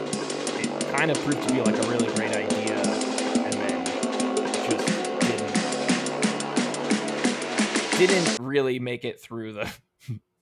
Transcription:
Already playing: A1 A3 C4 E4
0.05 snare
0.13 A3, closed hi-hat, open hi-hat
0.22 cross-stick, snare
0.30 G1, snare, closed hi-hat, ride
0.39 snare
0.47 snare, closed hi-hat, ride
0.55 cross-stick, snare
0.64 B3, closed hi-hat, ride
0.81 B3, closed hi-hat, ride
0.89 cross-stick
0.98 C4, closed hi-hat, ride
1.15 snare, closed hi-hat, ride
1.32 B3, closed hi-hat, ride
1.40 snare
1.48 C4, closed hi-hat, ride
1.66 A1 A3, closed hi-hat, ride
1.74 cross-stick, snare
1.83 B3, snare, closed hi-hat, ride
2.00 C2 B3, closed hi-hat, ride
2.08 cross-stick, snare
2.16 A1 A3 F#4, closed hi-hat, ride
2.25 cross-stick, snare
2.33 closed hi-hat, ride
2.50 B3, snare, closed hi-hat, ride
2.67 closed hi-hat, ride
2.76 snare
2.83 A3, closed hi-hat, open hi-hat
2.93 cross-stick, snare
3.01 A1, snare, closed hi-hat, ride
3.10 snare
3.18 A1, snare, closed hi-hat, ride
3.26 cross-stick, snare
3.35 B3, closed hi-hat, ride
3.52 B3, closed hi-hat, ride
3.61 cross-stick
3.69 C4, closed hi-hat, ride
3.86 snare, closed hi-hat, ride
4.03 B3, closed hi-hat, ride
4.11 snare
4.20 C4, closed hi-hat, ride
4.37 A4, closed hi-hat, ride
4.45 cross-stick, snare
4.54 A1 A4, snare, closed hi-hat, ride
4.71 E4, closed hi-hat, ride
4.79 cross-stick, snare
4.87 D2 D3 A3 E4, snare, closed hi-hat, ride, riser
4.97 snare
5.05 closed hi-hat, ride
5.22 B3, snare, closed hi-hat, ride
5.38 closed hi-hat, ride
5.47 snare
5.55 A3, snare, closed hi-hat, open hi-hat
5.65 snare
5.72 B1, snare, closed hi-hat, ride
5.80 snare
5.89 B3, snare, closed hi-hat, ride
5.98 snare
6.06 closed hi-hat, ride
6.23 A3, snare, closed hi-hat, ride
6.40 closed hi-hat, ride
6.57 B3, snare, closed hi-hat, ride
6.74 closed hi-hat, ride
6.83 snare
6.91 A3, snare, closed hi-hat, ride
7.08 D2, closed hi-hat, ride
7.17 snare
7.24 B3, snare, closed hi-hat, ride
7.41 F#2, closed hi-hat, ride
7.50 snare
7.58 D2 A3 D4, snare, closed hi-hat, ride
7.67 snare
7.76 snare, closed hi-hat, ride
7.92 A3, snare, closed hi-hat, ride
8.10 snare, closed hi-hat, ride
8.18 snare
8.27 A3, snare, closed hi-hat, open hi-hat

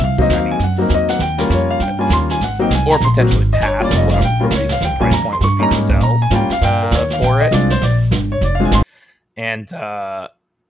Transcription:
0.00 C2
0.04 F5
0.18 F#3 A#3 C4 D#4 D#5, kick
0.29 D#2, kick, snare, hi-hat pedal
0.34 F5
0.51 G#5
0.59 F#2, brush sweep, kick, snare
0.64 F#5
0.78 F#3 A#3 C4 D#4 A#4
0.89 E2, kick, snare, hi-hat pedal
0.94 D#5
1.08 F#5, snare
1.19 D#2 G5, brush sweep, kick, snare
1.38 G3 A#3 C#4 F4 A#4, snare
1.50 F2 C#5, kick, snare, hi-hat pedal
1.71 F5
1.80 G2 G5, brush sweep, kick, snare
1.98 G3 A#3 C#4 F4 G#5
2.10 D#2 C6, kick, snare, hi-hat pedal
2.29 G#5, snare
2.40 G#1 F#5, brush sweep, kick, snare
2.59 F#3 A#3 C4 D#4 G5
2.70 C2, kick, snare, hi-hat pedal
2.75 G#5
2.90 A#5, snare
3.00 A#1 C6, brush sweep, kick, snare
3.19 F#3 A#3 C4 F#4
3.30 G#1, kick, snare, hi-hat pedal
3.53 D#5
3.60 G1, brush sweep, kick, snare
3.65 C#5
3.80 G3 A#3 C#4 F4
3.84 D5
3.90 F1, kick, snare, hi-hat pedal
3.97 D#5
4.09 snare
4.14 F5
4.20 A#1, brush sweep, kick, snare
4.25 G5
4.40 G3 A#3 C#4 F4 A#4
4.50 C#2, kick, snare, hi-hat pedal
4.55 C#5
4.69 F5, snare
4.80 D#2, brush sweep, kick, snare
4.85 G5
4.91 C#2
4.99 A#1 G3 A#3 C#4 F4 G#5
5.11 F2 A#5, kick, snare, hi-hat pedal
5.32 C6
5.40 G2 C#6, brush sweep, kick, snare
5.59 G3 A#3 C#4 D#4 A#5
5.71 G#2, kick, snare, hi-hat pedal
5.90 kick
6.01 A#2 A#5, brush sweep, kick, snare
6.22 G#5
6.30 G#2 G3 A#3 C#4 F4, kick, snare, hi-hat pedal
6.35 G5
6.50 F5, muted upright bass stroke, snare
6.61 G2 G5, brush sweep, kick, snare
6.82 A#4
6.91 D#2 C#5, kick, snare, hi-hat pedal
7.10 F5, snare
7.21 A#1 G5, brush sweep, kick, snare
7.41 D#5
7.51 C2 G#3 C4 D4 F4 D5, kick, snare, hi-hat pedal
7.70 C5, snare
7.81 A#1 D5, brush sweep, kick, snare
8.11 G1, kick, snare, hi-hat pedal
8.32 C#5
8.41 F1 D5, brush sweep, kick, snare
8.55 F5
8.60 G#3 C4 D4 F4
8.65 G#5
8.71 G#1 C6, kick, snare, hi-hat pedal

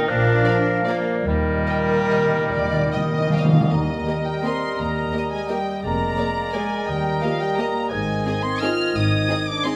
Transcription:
Already playing: D#4 A#4
0.08 A#1 A#2 F3 A#3 D4 A#4 F5
0.45 A#4 D5 F5
0.86 A#2 F3 A#3 A#4 D5 F5
1.26 D#2 A#2 D#3 G3 A#3 A#4 D#5
1.34 D#3
1.42 D#3
1.51 D#3
1.58 D#3
1.68 A#4 D#5 G5
1.76 D#3
1.85 D#3
1.93 D#3
2.10 D#3 D#5 G5
2.18 D#3
2.26 D#3
2.34 D#3
2.42 D#3
2.49 D#2 D#3 D5
2.57 D#3
2.65 D#3
2.73 D#3
2.80 D#3
2.88 D#3 D#5
2.93 D#5 G5
2.97 D#3
3.05 D#3
3.12 D#3 D#5
3.21 D#3
3.30 D#3 F3 F5 G5
3.35 D#3 D#5
3.45 D#3
3.53 D#3
3.61 D#3
3.71 D#2 D#3 G3 A#4 D#5 A#5
4.07 A#3 G4 A#4 D#5
4.26 G3 G5
4.43 A#3 C4 G4 A#4 D#5 C6
4.78 D#2 A#3 A#5
5.12 A#3 G4 A#4 D#5
5.30 G#3 G#5
5.48 G3 A#3 G4 A#4 D#5 G5
5.83 F1 F2 G#3 A#3 A#4 D5 A#5
6.17 A#3 G#4 A#4 D5
6.52 G#3 A#3 G#4 A#4 D5 G#5
6.87 D#2 G3 D#5 G5
7.22 F3 A#3 G4 A#4 D#5 F5
7.41 G3 G5
7.57 A#3 G4 A#4 D#5 A#5
7.90 G#1 G#2 D#3 G#3 C5 D#5 G#5 G#6
8.25 C4 D#4 G#4 D#5
8.44 C4 C6
8.60 C4 D#4 F4 G#4 D#5 F6
8.93 G#1 G#2 D#4 D#6
9.29 C4 D#4 G#4 D#5
9.47 D4 D6
9.65 C4 D#4 G#4 D#5 C6

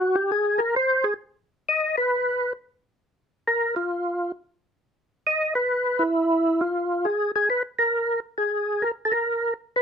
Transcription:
Already playing: F#4
0.15 G4
0.32 G#4
0.58 A#4
0.76 C5
1.04 G#4
1.69 D#5
1.97 B4
3.47 A#4
3.76 F4
5.27 D#5
5.55 B4
5.99 E4
6.61 F4
7.05 G#4
7.36 G#4
7.50 B4
7.79 A#4
8.38 G#4
8.82 A#4
9.05 A4
9.12 A#4
9.76 B4

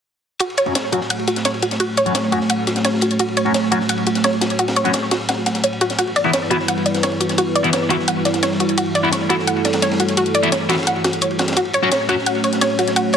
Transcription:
0.39 A3 F#4 C#5, closed hi-hat, ride
0.50 ride
0.57 C#5, closed hi-hat, ride
0.66 F#3 C#4 F#4, ride
0.75 C#5, snare, closed hi-hat, ride
0.92 F#3 C#4 F#4, closed hi-hat, ride
1.01 snare
1.10 F#5, closed hi-hat, ride
1.19 ride
1.27 F#4, closed hi-hat, ride
1.36 snare, closed hi-hat
1.45 C#5, snare, closed hi-hat, ride
1.54 ride
1.62 F#4, closed hi-hat, ride
1.71 snare, closed hi-hat
1.80 F#4, closed hi-hat, ride
1.97 C#5, closed hi-hat, ride
2.06 F#3 C#4 F#4, closed hi-hat
2.15 C#5, snare, closed hi-hat, ride
2.32 F#3 C#4 F#4, closed hi-hat, ride
2.41 snare
2.49 F#5, closed hi-hat, ride
2.67 F#4, snare, closed hi-hat, ride
2.76 snare, closed hi-hat
2.84 C#5, snare, closed hi-hat, ride
2.94 snare
3.01 F#4, closed hi-hat, ride
3.11 closed hi-hat
3.19 F#4, closed hi-hat, ride
3.28 ride
3.37 C#5, closed hi-hat, ride
3.45 F#3 C#4 F#4, ride
3.54 C#5, snare, closed hi-hat, ride
3.71 F#3 C#4 F#4, closed hi-hat, ride
3.80 snare
3.89 F#5, closed hi-hat, ride
3.98 ride
4.06 F#4, closed hi-hat, ride
4.15 snare, closed hi-hat
4.24 C#5, snare, closed hi-hat, ride
4.33 ride
4.41 F#4, snare, closed hi-hat, ride
4.50 closed hi-hat
4.59 F#4, closed hi-hat, ride
4.68 snare, ride
4.76 C#5, closed hi-hat
4.85 F#3 C#4 F#4, closed hi-hat, ride
4.93 C#5, snare, closed hi-hat, ride
5.11 F#4, snare, closed hi-hat, ride
5.20 snare
5.29 F#5, snare, closed hi-hat, ride
5.46 F#5, snare, closed hi-hat, ride
5.55 snare, closed hi-hat
5.63 C#5, closed hi-hat, ride
5.73 ride
5.81 F#4, closed hi-hat, ride
5.90 snare, closed hi-hat
5.98 G3 E4 F#4 B4, closed hi-hat, ride
6.07 ride
6.16 D5, closed hi-hat, ride
6.24 E3 B3 E4, ride
6.33 C#5, snare, closed hi-hat, ride
6.50 E3 B3 E4 F#4, closed hi-hat, ride
6.60 snare
6.68 F#5, closed hi-hat, ride
6.77 ride
6.86 D5, closed hi-hat, ride
6.95 snare, closed hi-hat
7.03 C#5, snare, closed hi-hat, ride
7.12 ride
7.20 F#4, closed hi-hat, ride
7.29 snare, closed hi-hat
7.38 F#4, closed hi-hat, ride
7.55 D5, closed hi-hat, ride
7.64 E3 B3 E4, closed hi-hat
7.73 C#5, snare, closed hi-hat, ride
7.90 E3 B3 E4 F#4, closed hi-hat, ride
7.99 snare
8.08 F#5, closed hi-hat, ride
8.25 D5, snare, closed hi-hat, ride
8.34 snare, closed hi-hat
8.43 C#5, snare, closed hi-hat, ride
8.52 snare
8.60 F#4, closed hi-hat, ride
8.69 closed hi-hat
8.78 F#4 A4, closed hi-hat, ride
8.86 ride
8.95 D5, closed hi-hat, ride
9.04 E3 B3 E4, ride
9.12 C#5, snare, closed hi-hat, ride
9.30 E3 B3 E4 F#4, closed hi-hat, ride
9.39 snare
9.47 F#5, closed hi-hat, ride
9.57 ride
9.65 D5, snare, closed hi-hat, ride
9.73 snare, closed hi-hat, ride
9.82 C#5, snare, closed hi-hat, ride
9.91 snare, ride
10.00 F#4, closed hi-hat, ride
10.08 snare, closed hi-hat
10.17 F#4, closed hi-hat, ride
10.26 closed hi-hat
10.34 D5, closed hi-hat, ride
10.43 E3 B3 E4, closed hi-hat
10.52 C#5, snare, closed hi-hat, ride
10.69 E3 B3 E4 F#4, snare, closed hi-hat, ride
10.73 snare, ride
10.78 snare, ride
10.83 snare, ride
10.87 F#5, closed hi-hat, ride
10.96 ride
11.04 F#4, snare, closed hi-hat, ride
11.13 closed hi-hat
11.21 C#5, closed hi-hat, ride
11.31 ride
11.39 F#4, snare, closed hi-hat, ride
11.48 snare, closed hi-hat, ride
11.52 snare, ride
11.57 A3 F#4 C#5, closed hi-hat, ride
11.65 ride
11.73 C#5, closed hi-hat, ride
11.83 F#3 C#4 F#4, ride
11.92 C#5, snare, closed hi-hat, ride
12.09 F#3 C#4 F#4, closed hi-hat, ride
12.19 snare
12.26 F#5, closed hi-hat, ride
12.35 ride
12.44 C#5, closed hi-hat, ride
12.53 snare, closed hi-hat
12.61 C#5, snare, closed hi-hat, ride
12.70 ride
12.79 F#4, closed hi-hat, ride
12.88 snare, closed hi-hat
12.96 F#4, closed hi-hat, ride
13.13 ride

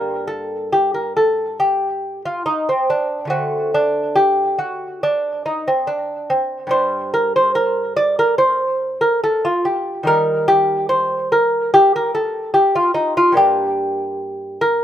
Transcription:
Already playing: G2 G3 A#3 A#4
0.27 A4
0.72 G4
0.94 A#4
1.17 A4
1.60 G4
2.25 F4
2.46 D#4
2.69 C4
2.90 D4
3.25 D3 A3
3.30 C4 F#4
3.74 D4
4.16 G4
4.59 F#4
5.03 D4
5.46 D#4
5.68 C4
5.87 D4
6.30 C4
6.67 G2 G3 D4 C5
7.14 A#4
7.36 C5
7.55 A#4
7.96 D5
8.19 A#4
8.38 C5
9.01 A#4
9.24 A4
9.45 F4
9.65 G4
10.03 D#3 G3 D#4 A#4
10.48 G4
10.89 C5
11.32 A#4
11.74 G4
11.96 A#4
12.15 A4
12.54 G4
12.75 F4
12.94 D#4
13.17 F4
13.32 G2 A#3 D4
13.37 G4
14.61 A#4

